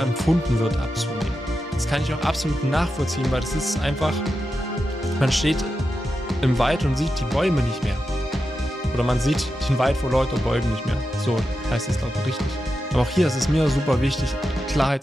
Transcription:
Already playing: analog synth bass A#2, analog polysynth D4 F4 A#4 D5, string machine A#4 D5 F5 D6
0.07 closed hi-hat
0.20 analog synth bass F2, kick, snare, clap, closed hi-hat
0.32 closed hi-hat
0.45 analog synth bass A#1, open hi-hat
0.58 closed hi-hat
0.71 analog synth bass A#1, analog polysynth D4 F4 A#4 D5, string machine C6, kick, closed hi-hat
0.83 closed hi-hat
0.96 analog synth bass A#2, open hi-hat
1.09 closed hi-hat
1.21 analog synth bass A#1, kick, snare, clap, closed hi-hat
1.34 closed hi-hat
1.47 analog synth bass A#1, analog polysynth D4 F4 A#4 D5, open hi-hat
1.60 closed hi-hat
1.72 analog synth bass A#2, kick, closed hi-hat
1.85 closed hi-hat
1.98 analog synth bass A#2, kick, open hi-hat
2.11 closed hi-hat
2.23 analog synth bass F2, kick, snare, clap, closed hi-hat
2.36 closed hi-hat
2.49 analog synth bass A#1, open hi-hat
2.61 closed hi-hat
2.74 analog synth bass F1, string machine G#3 F5 G5, analog polysynth F4 G4 G#4 C5, kick, closed hi-hat
2.87 closed hi-hat
2.99 analog synth bass F2, open hi-hat
3.12 closed hi-hat
3.25 analog synth bass F1, kick, snare, clap, closed hi-hat
3.38 closed hi-hat
3.50 analog synth bass F1, analog polysynth F4 G4 G#4 C5, open hi-hat
3.63 closed hi-hat
3.76 analog synth bass F2, kick, snare, closed hi-hat
3.88 closed hi-hat
4.01 analog synth bass F2, analog polysynth F4 G4 G#4 C5, open hi-hat
4.14 closed hi-hat
4.26 analog synth bass C2, kick, snare, clap, closed hi-hat
4.39 closed hi-hat
4.52 analog synth bass F1, open hi-hat
4.65 closed hi-hat
4.77 analog synth bass F1, analog polysynth F4 G4 G#4 C5, string machine A#5, kick, closed hi-hat
4.90 closed hi-hat
5.03 analog synth bass F2, open hi-hat
5.16 closed hi-hat
5.28 analog synth bass F1, kick, snare, clap, closed hi-hat
5.41 closed hi-hat
5.54 analog synth bass F1, analog polysynth F4 G4 G#4 C5, open hi-hat
5.66 closed hi-hat
5.79 analog synth bass F2, kick, closed hi-hat
5.92 closed hi-hat
6.05 analog synth bass F1, kick, open hi-hat
6.17 closed hi-hat
6.30 analog synth bass F2, kick, snare, clap, closed hi-hat
6.43 closed hi-hat
6.55 analog synth bass F1, open hi-hat
6.68 closed hi-hat
6.80 analog synth bass C2, analog polysynth D#4 G4 C5 D#5, string machine C5 D#5 D#6, kick, closed hi-hat
6.94 closed hi-hat
7.06 analog synth bass G1, open hi-hat
7.19 closed hi-hat
7.32 analog synth bass C2, kick, snare, clap, closed hi-hat
7.44 closed hi-hat
7.57 analog synth bass C2, analog polysynth D#4 G4 C5 D#5, open hi-hat
7.70 closed hi-hat
7.82 analog synth bass G1, kick, snare, closed hi-hat
7.95 closed hi-hat
8.08 analog synth bass G1, analog polysynth D#4 G4 C5 D#5, open hi-hat
8.21 closed hi-hat
8.33 analog synth bass G1, kick, snare, clap, closed hi-hat
8.46 closed hi-hat
8.59 analog synth bass C2, open hi-hat
8.72 closed hi-hat
8.84 analog synth bass C2, analog polysynth D#4 G4 C5 D#5, kick, closed hi-hat
8.97 closed hi-hat
9.09 analog synth bass G1, open hi-hat
9.22 closed hi-hat
9.35 analog synth bass C2, kick, snare, clap, closed hi-hat
9.48 closed hi-hat
9.60 analog synth bass C2, analog polysynth D#4 G4 C5 D#5, open hi-hat
9.73 closed hi-hat
9.86 analog synth bass G1, kick, closed hi-hat
9.99 closed hi-hat
10.11 analog synth bass G1, kick, open hi-hat
10.24 closed hi-hat
10.37 analog synth bass G1, kick, snare, clap, closed hi-hat
10.50 closed hi-hat
10.62 analog synth bass C2, open hi-hat
10.75 closed hi-hat
10.88 analog synth bass G#1, analog polysynth D#4 G#4 C5 D#5, string machine G#5 D#6, kick, closed hi-hat
11.00 closed hi-hat
11.13 analog synth bass G#2, open hi-hat
11.26 closed hi-hat
11.38 analog synth bass G#1, kick, snare, clap, closed hi-hat
11.51 closed hi-hat
11.64 analog synth bass G#1, analog polysynth D#4 G#4 C5 D#5, open hi-hat
11.77 closed hi-hat
11.89 analog synth bass G#2, kick, snare, closed hi-hat
12.02 closed hi-hat
12.15 analog synth bass G#2, analog polysynth D#4 G#4 C5 D#5, open hi-hat
12.27 closed hi-hat
12.40 analog synth bass D#2, kick, snare, clap, closed hi-hat
12.53 closed hi-hat
12.66 analog synth bass G#1, open hi-hat
12.78 closed hi-hat
12.91 analog synth bass G#1, analog polysynth D#4 G#4 C5 D#5, string machine F6, kick, closed hi-hat
13.04 closed hi-hat
13.16 analog synth bass G#2, open hi-hat
13.29 closed hi-hat
13.42 analog synth bass G#1, kick, snare, clap, closed hi-hat
13.55 closed hi-hat
13.67 analog synth bass G#1, analog polysynth D#4 G#4 C5 D#5, snare, clap, open hi-hat
13.80 closed hi-hat
13.93 analog synth bass G#2, kick, closed hi-hat
14.05 closed hi-hat
14.18 analog synth bass G#1, analog polysynth D#4 G#4 C5 D#5, kick, open hi-hat
14.31 closed hi-hat
14.43 analog synth bass G#1, kick, snare, clap, closed hi-hat
14.56 snare, closed hi-hat
14.69 analog synth bass G#1, analog polysynth D#4 G#4 C5 D#5, open hi-hat
14.82 snare, closed hi-hat

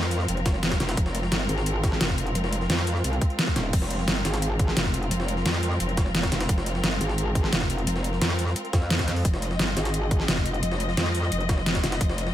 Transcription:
Already playing: wobble bass F2, string section G#3 C4 F4 A#4
0.03 snare
0.11 closed hi-hat, open hi-hat
0.20 snare
0.28 wobble bass F1, closed hi-hat
0.37 closed hi-hat
0.46 kick, snare, closed hi-hat
0.54 snare
0.63 snare, closed hi-hat
0.71 kick, snare, closed hi-hat
0.80 wobble bass F1, snare, closed hi-hat
0.89 snare, closed hi-hat
0.97 wobble bass F1, kick, closed hi-hat
1.06 snare
1.15 snare, closed hi-hat
1.23 snare
1.32 wobble bass G1, snare, closed hi-hat
1.49 wobble bass G#1, closed hi-hat
1.58 snare
1.66 closed hi-hat
1.83 kick, snare, closed hi-hat
1.92 snare
2.01 wobble bass F1, snare, closed hi-hat
2.09 kick, snare
2.18 closed hi-hat
2.27 closed hi-hat
2.35 wobble bass F1, closed hi-hat
2.44 snare
2.53 closed hi-hat
2.61 snare
2.70 wobble bass F2, snare, closed hi-hat
2.78 snare
2.87 closed hi-hat, open hi-hat
2.96 snare
3.04 wobble bass C2, closed hi-hat
3.13 closed hi-hat
3.21 kick, closed hi-hat
3.30 closed hi-hat
3.39 snare, closed hi-hat
3.47 kick, snare
3.56 wobble bass D#1, snare, closed hi-hat
3.73 wobble bass F1, string section A#4, kick, closed hi-hat, crash
3.82 snare
3.90 snare, closed hi-hat
3.99 snare
4.08 wobble bass G1, snare, closed hi-hat
4.25 wobble bass G#1, snare, closed hi-hat
4.34 snare, closed hi-hat
4.42 closed hi-hat
4.59 kick, closed hi-hat
4.68 snare
4.77 wobble bass F1, snare, closed hi-hat
4.85 kick, snare
4.94 closed hi-hat
5.03 closed hi-hat
5.11 wobble bass F1, closed hi-hat
5.20 snare
5.28 closed hi-hat
5.37 snare
5.46 wobble bass F2, snare, closed hi-hat
5.54 snare
5.63 closed hi-hat, open hi-hat
5.72 snare
5.80 wobble bass F1, closed hi-hat
5.89 closed hi-hat
5.97 kick, snare, closed hi-hat
6.06 snare
6.15 snare, closed hi-hat
6.23 kick, snare, closed hi-hat
6.32 wobble bass F1, snare, closed hi-hat
6.41 snare, closed hi-hat
6.49 wobble bass F1, kick, closed hi-hat
6.58 snare
6.66 snare, closed hi-hat
6.75 snare
6.84 wobble bass G1, snare, closed hi-hat
7.01 wobble bass G#1, closed hi-hat
7.09 snare
7.18 closed hi-hat
7.35 kick, closed hi-hat
7.44 snare
7.53 wobble bass F1, snare, closed hi-hat
7.61 kick, snare
7.70 closed hi-hat
7.78 closed hi-hat
7.87 wobble bass F1, closed hi-hat
7.96 snare
8.04 closed hi-hat
8.13 snare
8.21 wobble bass F2, snare, closed hi-hat
8.30 snare
8.39 closed hi-hat, open hi-hat
8.47 snare
8.56 closed hi-hat
8.65 closed hi-hat
8.73 wobble bass F2, kick, snare, closed hi-hat
8.82 snare
8.90 snare, closed hi-hat, open hi-hat
8.99 kick, snare, closed hi-hat
9.08 snare, closed hi-hat
9.16 open hi-hat
9.25 wobble bass F1, string section D#5, kick, closed hi-hat
9.34 snare
9.42 snare, closed hi-hat
9.51 snare
9.59 wobble bass G1, snare, closed hi-hat
9.77 wobble bass G#1, snare, closed hi-hat
9.85 snare, closed hi-hat
9.94 closed hi-hat
10.11 kick, closed hi-hat
10.20 snare
10.28 wobble bass F1, snare, closed hi-hat
10.37 kick, snare
10.46 closed hi-hat
10.54 closed hi-hat
10.63 wobble bass F1, closed hi-hat
10.72 snare
10.80 closed hi-hat
10.89 snare
10.97 wobble bass F2, snare, closed hi-hat
11.06 snare
11.15 closed hi-hat, open hi-hat
11.23 snare
11.32 wobble bass F1, closed hi-hat
11.40 closed hi-hat
11.49 kick, snare, closed hi-hat
11.58 snare
11.66 snare, closed hi-hat
11.75 kick, snare, closed hi-hat
11.84 wobble bass F1, snare, closed hi-hat
11.92 snare, closed hi-hat
12.01 wobble bass F1, kick, closed hi-hat
12.10 snare
12.18 snare, closed hi-hat
12.27 snare

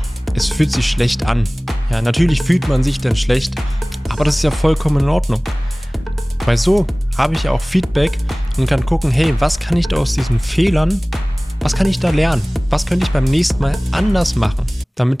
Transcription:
Already playing: analog synth bass B1
0.04 open hi-hat
0.16 closed hi-hat
0.27 analog synth bass C2, kick, closed hi-hat
0.40 cross-stick
0.51 cross-stick, open hi-hat
0.63 closed hi-hat
0.74 kick, clap, closed hi-hat
0.98 open hi-hat
1.10 closed hi-hat
1.22 kick, closed hi-hat
1.46 open hi-hat
1.58 closed hi-hat
1.69 kick, clap, closed hi-hat
1.93 open hi-hat
2.05 closed hi-hat
2.16 analog synth bass C2, kick, closed hi-hat
2.29 cross-stick, closed hi-hat
2.40 cross-stick, open hi-hat
2.52 closed hi-hat
2.63 kick, clap, closed hi-hat
2.76 closed hi-hat
2.87 open hi-hat
2.99 closed hi-hat
3.11 kick, closed hi-hat
3.23 closed hi-hat
3.35 open hi-hat
3.47 closed hi-hat
3.58 kick, clap, closed hi-hat
3.70 closed hi-hat
3.82 cross-stick, open hi-hat
3.94 closed hi-hat
4.05 analog synth bass E1, kick, closed hi-hat, crash
4.18 cross-stick
4.29 cross-stick, open hi-hat
4.41 closed hi-hat
4.52 kick, clap, closed hi-hat
4.76 open hi-hat
4.88 closed hi-hat
5.00 kick, closed hi-hat
5.24 open hi-hat
5.36 closed hi-hat
5.47 kick, clap, closed hi-hat
5.71 open hi-hat
5.83 closed hi-hat
5.94 analog synth bass E1, kick, closed hi-hat
6.07 cross-stick
6.18 cross-stick, open hi-hat
6.30 closed hi-hat
6.41 kick, clap, closed hi-hat
6.54 closed hi-hat
6.65 open hi-hat
6.77 closed hi-hat
6.89 kick, closed hi-hat
7.01 closed hi-hat
7.13 open hi-hat
7.25 closed hi-hat
7.36 kick, clap, closed hi-hat
7.60 open hi-hat
7.72 closed hi-hat
7.83 analog synth bass A1, kick, closed hi-hat
7.96 cross-stick
8.07 cross-stick, open hi-hat
8.19 closed hi-hat
8.30 kick, clap, closed hi-hat
8.54 open hi-hat
8.66 closed hi-hat
8.78 kick, closed hi-hat
9.02 open hi-hat
9.14 closed hi-hat
9.25 kick, clap, closed hi-hat
9.49 open hi-hat
9.61 closed hi-hat
9.72 analog synth bass A1, kick, closed hi-hat
9.85 cross-stick
9.96 cross-stick, open hi-hat
10.08 closed hi-hat
10.19 kick, clap, closed hi-hat
10.32 closed hi-hat
10.43 open hi-hat
10.55 closed hi-hat
10.67 kick, closed hi-hat
10.79 closed hi-hat
10.90 open hi-hat
11.03 closed hi-hat
11.14 kick, clap, closed hi-hat
11.38 open hi-hat
11.50 closed hi-hat
11.61 analog synth bass B1, kick, closed hi-hat
11.73 cross-stick
11.85 cross-stick, open hi-hat, ride
11.97 closed hi-hat
12.08 kick, clap, closed hi-hat
12.32 open hi-hat, ride
12.44 closed hi-hat
12.56 kick, closed hi-hat
12.79 open hi-hat, ride
12.91 closed hi-hat
13.03 kick, clap, closed hi-hat
13.27 open hi-hat, ride
13.39 closed hi-hat
13.50 analog synth bass B1, kick, closed hi-hat
13.62 cross-stick
13.74 cross-stick, open hi-hat, ride
13.86 closed hi-hat
13.97 kick, clap, closed hi-hat
14.10 closed hi-hat
14.21 open hi-hat, ride
14.33 closed hi-hat
14.45 kick, closed hi-hat
14.57 closed hi-hat
14.68 open hi-hat, ride
14.80 closed hi-hat

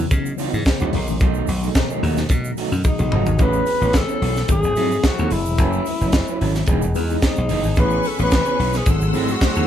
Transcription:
Already playing: tine electric piano C#3 E3 F#3 B3 D#4
0.11 slap bass C#3, muted clean electric guitar stroke, kick, closed hi-hat, shaker
0.25 muted clean electric guitar stroke, shaker
0.38 clean electric guitar E3 B3 D#4 F#4, tine electric piano C#5, open hi-hat, shaker
0.53 slap bass G#2, tine electric piano G#4 B4, muted clean electric guitar stroke, shaker
0.65 kick, snare, closed hi-hat, shaker
0.80 slap bass C#2, clean electric guitar E3 B3 D#4 F#4, tine electric piano E4 G#4, shaker
0.92 slap bass B1, tine electric piano B2 D#3 F#3 A3 D#4, muted clean electric guitar stroke, open hi-hat
1.07 slap bass A1, muted clean electric guitar stroke, shaker
1.20 slap bass B1, clean electric guitar F#3 A3 D#4 G#4, kick, closed hi-hat, shaker
1.34 shaker
1.47 slap bass B1, muted clean electric guitar stroke, open hi-hat, shaker
1.63 clean electric guitar F#3 A3 D#4 G#4, shaker
1.75 tine electric piano B2 D#3 F#3 A3 D#4, muted clean electric guitar stroke, kick, snare, closed hi-hat, shaker
1.90 clean electric guitar F#3 A3 D#4 G#4, shaker
2.03 slap bass D#2, clean electric guitar F#3 A3 D#4 F#4, open hi-hat
2.17 muted clean electric guitar stroke, snare, shaker
2.29 slap bass B2, muted clean electric guitar stroke, kick, closed hi-hat, shaker
2.44 muted clean electric guitar stroke, shaker
2.57 clean electric guitar F#3 A3 D#4 F#4, open hi-hat, shaker
2.72 slap bass F#2, tine electric piano D#4 F#4, muted clean electric guitar stroke, shaker
2.84 alto saxophone D#4, tine electric piano G#4 D#5, muted clean electric guitar stroke, kick, high tom, shaker
2.98 slap bass B1, tine electric piano F#4 A4, muted clean electric guitar stroke, mid tom, shaker
3.11 slap bass F#1, clean electric guitar F#3 A3 D#4 F#4, tine electric piano F#5, mid tom
3.25 slap bass G#1, tine electric piano D#4 F#4, muted clean electric guitar stroke, floor tom, shaker
3.38 slap bass A1, tine electric piano E3 A3 B3 C#4 G#4, clean electric guitar E3 B3 C#4 G#4, kick, closed hi-hat, shaker
3.43 alto saxophone B4
3.53 shaker
3.65 muted clean electric guitar stroke, open hi-hat, shaker
3.80 slap bass A1, clean electric guitar E3 B3 C#4 G#4, shaker
3.93 alto saxophone A4, muted clean electric guitar stroke, kick, snare, closed hi-hat, shaker
4.07 clean electric guitar E3 B3 C#4 G#4, shaker
4.22 slap bass B1, clean electric guitar E3 B3 C#4 G#4, open hi-hat
4.36 muted clean electric guitar stroke, snare, shaker
4.48 slap bass G#1, tine electric piano F#3 A3 C4 E4 G#4, muted clean electric guitar stroke, kick, closed hi-hat, shaker
4.52 alto saxophone G#4
4.63 slap bass G#1, muted clean electric guitar stroke, shaker
4.75 slap bass G#2, tine electric piano F#3 A3 C4 E4 G#4, clean electric guitar F#3 C4 E4 A4, open hi-hat, shaker
4.91 muted clean electric guitar stroke, shaker
5.04 alto saxophone F#4, muted clean electric guitar stroke, kick, snare, closed hi-hat, shaker
5.18 slap bass D#2, clean electric guitar F#3 C4 E4 A4, shaker
5.30 slap bass F#1, alto saxophone E4, muted clean electric guitar stroke, open hi-hat, shaker
5.46 slap bass E1, muted clean electric guitar stroke, shaker
5.58 slap bass F#1, tine electric piano F#3 A3 C#4 E4 A4, clean electric guitar F#3 C#4 E4, kick, closed hi-hat, shaker
5.62 clean electric guitar B4
5.73 shaker
5.86 muted clean electric guitar stroke, open hi-hat, shaker
6.01 slap bass F#1, clean electric guitar F#3 C#4 E4 B4, shaker
6.12 kick, snare, closed hi-hat, shaker
6.28 clean electric guitar F#3 C#4 E4 B4, shaker
6.41 slap bass G#1, clean electric guitar F#3 C#4 E4 A4, open hi-hat
6.55 muted clean electric guitar stroke, snare, shaker
6.66 slap bass E1, tine electric piano E3 G#3 B3 D#4 G#4, clean electric guitar E3 B3 D#4, kick, closed hi-hat, shaker
6.70 clean electric guitar G#4
6.82 slap bass E1, muted clean electric guitar stroke, shaker
6.95 slap bass E2, tine electric piano E3 G#3 B3 D#4 G#4, muted clean electric guitar stroke, open hi-hat, shaker
7.10 clean electric guitar E3 B3 D#4 G#4, shaker
7.22 alto saxophone D#4, muted clean electric guitar stroke, kick, snare, closed hi-hat, shaker
7.36 slap bass B1, muted clean electric guitar stroke, shaker
7.49 slap bass F#1, clean electric guitar E3 B3 D#4 G#4, open hi-hat, shaker
7.64 slap bass G#1, muted clean electric guitar stroke, shaker
7.76 slap bass A1, clean electric guitar E3 B3 C#4 G#4, tine electric piano E3 A3 B3 C#4 G#4, string section B4 G#5 C#6, kick, closed hi-hat, shaker
7.80 alto saxophone B4
7.90 shaker
8.03 muted clean electric guitar stroke, open hi-hat, shaker
8.07 alto saxophone A4
8.18 slap bass A1, clean electric guitar E3 B3 C#4 G#4, shaker
8.23 alto saxophone B4
8.31 alto saxophone B4, muted clean electric guitar stroke, kick, snare, closed hi-hat, shaker
8.46 clean electric guitar E3 B3 C#4 G#4, shaker
8.59 slap bass B1, clean electric guitar E3 B3 C#4 G#4, open hi-hat
8.73 muted clean electric guitar stroke, snare, shaker
8.77 alto saxophone G#4
8.86 slap bass G#1, tine electric piano F#3 A3 C4 E4 G#4, string section A3 F#5 C6 E6, muted clean electric guitar stroke, kick, closed hi-hat, shaker
8.90 alto saxophone A4
9.01 slap bass G#1, muted clean electric guitar stroke, shaker
9.13 slap bass G#2, clean electric guitar F#3 C4 E4 A4, tine electric piano F#3 A3 C4 E4 G#4, open hi-hat, shaker
9.28 alto saxophone F#4, muted clean electric guitar stroke, shaker
9.41 kick, snare, closed hi-hat, shaker
9.55 slap bass D#2, clean electric guitar F#3 C4 E4 A4, shaker

